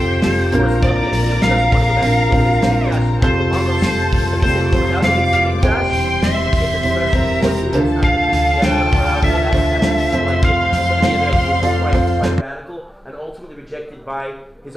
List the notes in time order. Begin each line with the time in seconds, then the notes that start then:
Already playing: F1 C4 F4 G4 A4 C5 G5
0.22 F1 C4 F4 G4 A4, snare, hi-hat pedal, open hi-hat
0.52 A#1 A#2 C4 D4 F4 A#4 A#5, hi-hat pedal, open hi-hat
0.83 D5, kick, hi-hat pedal, open hi-hat
1.12 A#1, snare, hi-hat pedal, open hi-hat
1.42 A#1 C4 D4 F4 A#4 F5, snare, hi-hat pedal, open hi-hat
1.72 A#1, kick, hi-hat pedal, open hi-hat
2.02 A#1 C4 D4 F4 A#4, hi-hat pedal, open hi-hat
2.32 A#1 C4 D4 F4 A#4, kick, hi-hat pedal, open hi-hat
2.61 A#1 C4 D4 F4 C5, snare, hi-hat pedal, open hi-hat
2.92 A#1, hi-hat pedal, open hi-hat
3.22 F1 C3 G3 A3 C4 F4 G4 A4 C5 A5, kick, hi-hat pedal, open hi-hat
3.52 F1, snare, hi-hat pedal, open hi-hat
3.82 F1 C4 F4 G4 A4, snare, hi-hat pedal, open hi-hat
4.13 F1, kick, hi-hat pedal, open hi-hat
4.42 F1 C4 F4 G4 A4 C5, kick, hi-hat pedal, open hi-hat
4.72 F1 C4 F4 G4 C5, kick, hi-hat pedal, open hi-hat
4.87 open hi-hat
5.02 F1 C4 F4 G4 C5 D5 F5 D6, snare, hi-hat pedal, open hi-hat
5.18 hi-hat pedal
5.32 F1 F5, hi-hat pedal, open hi-hat
5.62 E1 E3 G3 C4 E4 G4 C5 G5 C6, kick, hi-hat pedal, open hi-hat
5.93 E1, hi-hat pedal, open hi-hat
6.22 E1 C4 E4 G4 D5 E5, snare, hi-hat pedal, open hi-hat
6.53 E1, kick, hi-hat pedal, open hi-hat
6.83 E1 C4 E4 G4 C5, hi-hat pedal, open hi-hat
7.13 E1 C4 E4 G4 A#4 C5 A#5, kick, hi-hat pedal, open hi-hat
7.27 open hi-hat
7.42 E1 C4 E4 G4 C5, snare, hi-hat pedal, open hi-hat
7.58 hi-hat pedal
7.73 D2 D3 F3 A3 D4 F4 A4 C5 A5, hi-hat pedal, open hi-hat
8.03 F5, kick, hi-hat pedal, open hi-hat
8.32 D2, snare, hi-hat pedal, open hi-hat
8.62 D2 D4 F4 A4 C5 G5, snare, hi-hat pedal, open hi-hat
8.93 D2, kick, hi-hat pedal, open hi-hat
9.22 D2 D4 F4 A4 D5 E5, kick, hi-hat pedal, open hi-hat
9.52 D2 D4 F4 A4 C5, kick, hi-hat pedal, open hi-hat
9.67 open hi-hat
9.82 D2 D4 F4 A4 C5, snare, hi-hat pedal, open hi-hat
9.97 hi-hat pedal, open hi-hat
10.12 F2 F3 C4 F4 A4 C5 C6, hi-hat pedal, open hi-hat
10.28 hi-hat pedal
10.43 F5, kick, hi-hat pedal, open hi-hat
10.72 F2, snare, hi-hat pedal, open hi-hat
11.02 F2 C4 F4 A4 C5, snare, hi-hat pedal, open hi-hat
11.32 F2, kick, hi-hat pedal, open hi-hat
11.61 F2 C4 F4 A4 D5, hi-hat pedal, open hi-hat
11.92 F2 C4 F4 A4 C5, kick, hi-hat pedal, open hi-hat
12.07 open hi-hat
12.22 F2 C4 F4 A4 C5, snare
12.38 high tom